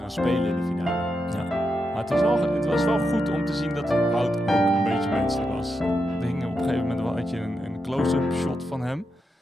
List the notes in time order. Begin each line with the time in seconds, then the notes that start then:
Already playing: C2 G3 C4 G4 E5
0.17 F2 F3 A3 C4 F4 C5
0.86 F2 F3 A3 C4 A4 F5
1.51 G4 E5
2.10 D2 F3 A#3 D4 F4 D5
2.71 D2 F3 A#3 D4 A#4
3.84 E5
3.89 A#2 F3 A#3 D4 F4 D5
4.47 G2 G3 A#3 D4 A#4 G5
4.91 A4 F5
5.11 C2 G3 A#3 C4 G4 E5
5.80 F2 F3 A3 C4 A4 E5
6.55 F2 F3 A3 C4 A4 F5
7.98 F2 C3 A3 C4 F4 A4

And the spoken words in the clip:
kan spelen in de finale. ja. Maar het, was wel, het was wel goed om te zien dat Wout ook een beetje menselijk was. Er hing op een gegeven moment wel- had je een, een close-up shot van hem.